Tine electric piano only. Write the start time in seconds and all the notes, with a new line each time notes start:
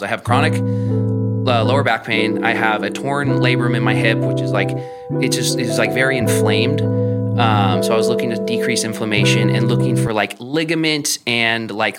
0.27 A2 G3
0.31 C4 B4
0.85 A2 G3 C4
0.91 A4
1.60 A2 G3 C4
1.66 B4
2.12 G3 D4 E4 F4
2.17 A4 B4
3.24 C3 C4
3.28 E4 B4
3.82 C3 C4 D4
3.88 B4
3.92 E4
4.01 F#4 D5
4.22 G4 E5
4.59 B4 G5
5.10 D3 C4 E4
5.14 F#4 B4
5.50 E4 C5
5.70 E5
5.86 A4 F#5
6.06 E5
6.21 A2 G3 C4
6.27 B4
6.79 A2 G3 C4
6.85 B4
7.32 A2 G3
7.36 C4 B4
7.53 A2 G3 C4
7.58 B4
7.69 G3 F4 A4
7.74 B4 E5
9.17 C3 G3 E4
9.23 B4
9.75 C3 G3
9.79 E4 B4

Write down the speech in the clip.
I have chronic uh, lower back pain. I have a torn labrum in my hip, which is like, it just is like very inflamed. Um, so I was looking to decrease inflammation and looking for like ligament and like